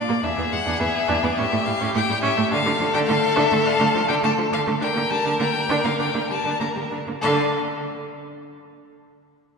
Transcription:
0.00 0.21 F4 medium
0.00 0.25 D5 loud
0.09 0.15 A#2 medium
0.09 0.15 A#3 medium
0.23 0.29 E2 loud
0.23 0.29 D4 medium
0.23 1.39 G#4 medium
0.23 0.54 E5 loud
0.37 0.43 E2 medium
0.37 0.43 B3 medium
0.52 0.58 E2 medium
0.52 0.58 G#3 medium
0.52 0.81 F#5 loud
0.65 0.72 E2 loud
0.65 0.72 D4 loud
0.80 0.87 E2 medium
0.80 0.86 B3 medium
0.80 1.26 E5 loud
1.08 1.15 E2 loud
1.08 1.14 D4 loud
1.23 1.29 E2 medium
1.23 1.29 B3 medium
1.23 1.39 D5 loud
1.37 1.44 A2 loud
1.37 1.43 C#4 loud
1.37 2.53 G4 medium
1.37 1.68 E5 loud
1.52 1.58 A2 medium
1.52 1.58 A3 medium
1.66 1.72 A2 medium
1.66 1.72 G3 medium
1.66 1.94 F5 loud
1.80 1.86 A2 loud
1.80 1.86 C#4 loud
1.94 2.01 A2 medium
1.94 2.00 A3 medium
1.94 2.23 G5 loud
2.09 2.15 A2 medium
2.09 2.15 G3 loud
2.22 2.29 A2 loud
2.22 2.28 C#4 loud
2.22 2.51 E5 loud
2.37 2.43 A2 medium
2.37 2.43 A3 medium
2.51 2.58 D3 loud
2.51 2.57 D4 loud
2.51 4.80 A4 loud
2.51 2.93 F5 loud
2.65 2.72 D3 medium
2.65 2.71 A3 medium
2.80 2.86 D3 medium
2.80 2.85 F3 medium
2.94 3.00 D3 loud
2.94 2.99 D4 loud
2.94 2.99 G5 loud
3.07 3.15 D3 medium
3.07 3.14 A3 medium
3.07 3.37 F5 loud
3.36 3.43 D3 loud
3.36 3.42 D4 loud
3.36 3.66 E5 loud
3.52 3.57 D3 medium
3.52 3.57 A3 medium
3.65 3.71 D3 loud
3.65 3.72 D4 loud
3.65 4.08 F5 loud
3.80 3.86 D3 medium
3.80 3.86 A3 medium
3.94 4.01 D3 medium
3.94 4.00 F3 loud
4.08 4.15 D3 loud
4.08 4.15 D4 loud
4.08 4.14 G5 loud
4.23 4.29 D3 medium
4.23 4.29 A3 loud
4.23 4.32 A5 loud
4.37 4.44 D3 medium
4.37 4.43 F3 medium
4.52 4.58 D3 loud
4.52 4.58 D4 loud
4.52 4.61 F5 loud
4.66 4.73 D3 medium
4.66 4.72 A3 loud
4.81 4.88 D3 loud
4.81 4.87 D4 loud
4.81 6.97 A#4 loud
4.81 5.12 G5 loud
4.95 5.03 D3 medium
4.95 5.01 A#3 medium
5.10 5.17 D3 medium
5.10 5.16 G3 medium
5.10 5.39 A5 loud
5.24 5.32 D3 loud
5.24 5.31 D4 loud
5.40 5.46 D3 medium
5.40 5.46 A#3 medium
5.40 5.86 G5 loud
5.69 5.75 D3 loud
5.69 5.76 D4 loud
5.84 5.91 D3 medium
5.84 5.90 A#3 medium
5.84 5.99 F5 loud
5.99 6.06 D3 loud
5.99 6.05 D4 loud
5.99 6.29 G5 loud
6.14 6.21 D3 medium
6.14 6.20 A#3 medium
6.30 6.36 D3 medium
6.30 6.36 G3 medium
6.30 6.60 A5 loud
6.44 6.51 D3 loud
6.44 6.51 D4 medium
6.60 6.67 D3 medium
6.60 6.67 A#3 medium
6.60 6.68 A#5 loud
6.75 6.83 D3 medium
6.75 6.82 G3 medium
6.91 6.98 D3 medium
6.91 6.98 D4 medium
7.07 7.14 D3 medium
7.07 7.14 A#3 medium
7.21 7.57 D3 loud
7.21 7.56 D4 medium
7.21 7.56 A4 loud
7.21 7.57 F5 loud

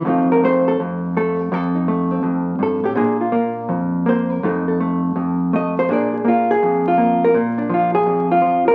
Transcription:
0.05 0.79 F2 medium
0.05 0.43 A3 medium
0.05 1.50 C4 soft
0.05 1.40 D#4 medium
0.05 0.31 F4 soft
0.32 0.43 A#4 medium
0.43 1.16 A3 medium
0.43 0.67 C5 loud
0.68 0.79 A4 medium
0.80 1.51 F2 medium
1.17 1.51 A3 medium
1.17 1.40 A4 medium
1.40 1.52 G4 medium
1.52 2.22 F2 medium
1.52 1.76 A4 medium
1.75 2.84 D#4 soft
1.88 2.96 A3 medium
2.11 2.96 C4 soft
2.23 2.58 F2 medium
2.59 2.83 G2 medium
2.59 2.85 A4 medium
2.84 2.97 A2 medium
2.84 2.97 G4 medium
2.95 3.69 A#2 medium
2.95 3.31 A#3 medium
2.95 4.41 D4 soft
2.95 3.20 G#4 medium
3.21 4.45 F4 soft
3.32 4.05 A#3 medium
3.69 4.42 F2 medium
4.06 4.41 A#3 medium
4.06 4.32 C5 medium
4.32 4.46 A#4 medium
4.43 5.14 F2 medium
4.43 4.79 A3 soft
4.43 5.88 D#4 medium
4.43 4.67 A4 medium
4.43 4.68 C5 medium
4.68 5.88 A4 soft
4.80 5.52 A3 medium
5.16 5.89 F2 medium
5.53 5.88 A3 medium
5.53 5.78 D#5 medium
5.79 5.90 C5 medium
5.89 6.62 A#2 medium
5.89 6.24 A#3 medium
5.89 7.34 D4 medium
5.89 6.14 G#4 medium
5.89 6.14 D5 medium
6.14 6.50 G#4 soft
6.25 6.96 A#3 medium
6.25 6.50 F4 medium
6.51 6.86 G#4 loud
6.63 7.35 F2 medium
6.88 7.23 F4 medium
6.98 7.33 A#3 medium
7.24 7.36 A#4 loud
7.34 8.07 A#2 medium
7.58 8.74 D4 soft
7.69 8.40 F3 medium
7.74 7.94 F4 medium
7.95 8.31 G#4 loud
8.06 8.74 F2 medium
8.31 8.67 F4 medium
8.42 8.74 F3 medium
8.68 8.74 A#4 loud

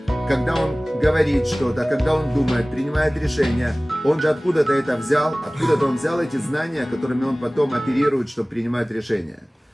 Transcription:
0.08 0.80 B1 medium
0.08 0.86 B2 loud
0.08 0.86 F#3 medium
0.08 0.88 B3 loud
0.08 1.96 D#4 medium
0.08 0.86 D#4 medium
0.08 1.96 F#4 medium
0.08 0.84 F#4 loud
0.08 1.96 B4 medium
0.08 kick loud
0.08 closed hi-hat medium
0.55 0.87 C#5 loud
0.55 snare loud
0.55 closed hi-hat medium
0.85 1.04 B3 soft
0.85 1.04 D#4 medium
0.85 1.04 F#4 medium
0.85 1.03 B4 medium
0.85 closed hi-hat medium
1.03 1.75 F#1 medium
1.03 1.33 F#3 medium
1.03 1.34 B3 medium
1.03 1.33 D#4 medium
1.03 1.32 F#4 medium
1.03 1.32 B4 medium
1.03 kick loud
1.03 closed hi-hat medium
1.33 1.50 B3 medium
1.33 1.51 D#4 medium
1.33 1.51 F#4 medium
1.33 1.78 B4 loud
1.33 kick medium
1.50 1.81 F#3 medium
1.50 1.81 B3 medium
1.50 1.81 D#4 medium
1.50 1.78 F#4 medium
1.50 snare medium
1.50 closed hi-hat medium
1.80 1.98 B3 soft
1.80 1.98 D#4 soft
1.80 1.99 F#4 soft
1.80 3.69 D#5 medium
1.80 closed hi-hat medium
1.98 2.71 B1 medium
1.98 2.76 B2 medium
1.98 2.77 F#3 medium
1.98 2.77 B3 medium
1.98 2.75 D#4 loud
1.98 3.87 D#4 medium
1.98 2.74 F#4 medium
1.98 3.87 F#4 medium
1.98 3.87 B4 medium
1.98 kick loud
1.98 closed hi-hat medium
2.48 snare loud
2.48 closed hi-hat medium
2.75 2.93 B3 medium
2.75 2.94 D#4 medium
2.75 2.94 F#4 medium
2.75 closed hi-hat medium
2.93 3.35 C#2 medium
2.93 3.24 F#3 medium
2.93 3.25 B3 medium
2.93 3.25 D#4 medium
2.93 3.23 F#4 medium
2.93 kick medium
2.93 closed hi-hat medium
3.24 3.42 B3 medium
3.24 3.42 D#4 medium
3.24 3.42 F#4 medium
3.24 kick medium
3.41 3.83 D#2 medium
3.41 3.72 F#3 medium
3.41 3.73 B3 medium
3.41 3.71 D#4 medium
3.41 3.70 F#4 medium
3.41 snare loud
3.41 closed hi-hat medium
3.71 3.90 B3 soft
3.71 3.90 D#4 soft
3.71 3.90 F#4 medium
3.71 closed hi-hat medium
3.89 4.37 E2 medium
3.89 4.38 B2 medium
3.89 4.37 E3 medium
3.89 4.37 G#3 medium
3.89 4.38 B3 loud
3.89 4.39 G#4 loud
3.89 4.18 E6 loud
4.19 4.69 F#6 loud
4.37 4.67 E3 medium
4.37 4.68 G#3 medium
4.37 4.67 B3 medium
4.37 4.66 G#4 medium
4.66 4.84 E3 soft
4.66 4.85 G#3 soft
4.66 4.85 B3 soft
4.66 4.85 G#4 medium
4.66 5.11 E6 loud
4.84 5.33 E2 medium
4.84 5.33 B2 medium
4.84 5.32 E3 medium
4.84 5.32 G#3 medium
4.84 5.34 B3 medium
4.84 5.34 G#4 medium
5.15 5.32 E6 loud
5.32 5.62 E3 medium
5.32 5.63 G#3 medium
5.32 5.62 B3 medium
5.32 5.60 G#4 medium
5.32 5.61 C#6 medium
5.62 5.79 E3 soft
5.62 5.79 G#3 soft
5.62 5.80 B3 soft
5.62 5.80 G#4 medium
5.62 5.81 B5 medium
5.79 6.28 E2 medium
5.79 6.28 B2 medium
5.79 6.26 E3 loud
5.79 6.27 G#3 loud
5.79 6.28 B3 loud
5.79 6.29 G#4 medium
5.79 6.72 C#6 medium
6.27 6.76 E3 medium
6.27 6.76 G#3 medium
6.27 6.76 B3 medium
6.27 6.76 G#4 medium
6.75 7.23 E2 medium
6.75 7.24 B2 loud
6.75 7.21 E3 loud
6.75 7.22 G#3 medium
6.75 7.24 B3 loud
6.75 7.24 G#4 medium
7.22 7.53 E3 medium
7.22 7.53 G#3 medium
7.22 7.52 B3 medium
7.22 7.51 G#4 medium
7.52 7.69 E3 soft
7.52 7.71 G#3 medium
7.52 7.71 B3 medium
7.52 7.71 G#4 medium
7.70 8.10 A2 loud
7.70 8.10 E3 loud
7.70 8.10 A3 medium
7.70 8.10 C#4 medium
7.70 8.10 A4 loud
7.70 8.00 E6 medium
8.02 8.10 E6 loud

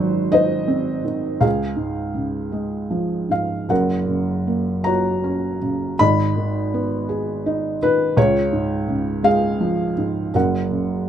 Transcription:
0.00 1.38 G#1 medium
0.00 1.38 G#2 medium
0.00 1.02 D#3 medium
0.00 1.38 F#3 medium
0.00 0.31 F#4 medium
0.00 0.32 C5 medium
0.32 1.38 D#4 medium
0.32 1.38 C5 medium
0.32 1.45 D#5 medium
0.68 1.39 C4 medium
1.05 1.40 D#3 soft
1.40 3.65 C#2 medium
1.40 3.27 G#4 medium
1.40 3.30 F5 medium
1.76 3.26 G#2 soft
2.15 3.66 C#3 soft
2.52 3.66 G#3 soft
2.90 3.67 F3 soft
3.29 3.68 G#2 soft
3.29 3.72 F5 medium
3.69 5.94 F#1 medium
3.69 5.94 F#2 medium
3.69 4.83 A#4 medium
3.69 4.90 F#5 medium
4.07 5.57 C#3 soft
4.47 5.95 A#3 soft
4.84 5.96 F#4 soft
4.84 5.95 C#5 medium
4.84 6.01 A#5 medium
5.24 5.97 C#4 medium
5.62 5.98 C#3 medium
5.99 8.13 G#1 medium
5.99 8.13 G#2 medium
5.99 7.78 D#5 medium
5.99 7.77 B5 loud
6.36 7.77 D#3 soft
6.74 8.13 B3 medium
7.09 8.13 G#4 medium
7.46 8.15 D#4 medium
7.82 8.16 D#3 medium
7.82 8.18 B4 loud
8.17 10.30 C#2 medium
8.17 9.21 F4 medium
8.17 9.28 C#5 loud
8.52 9.94 G#2 medium
8.88 10.31 C#3 medium
9.23 10.30 G#3 medium
9.23 10.30 G#4 medium
9.23 10.38 F5 medium
9.61 10.32 F3 medium
9.98 10.33 G#2 soft
10.34 11.08 F#1 medium
10.34 11.08 F#2 medium
10.34 11.08 A#4 medium
10.34 11.08 F#5 medium
10.71 11.08 C#3 soft

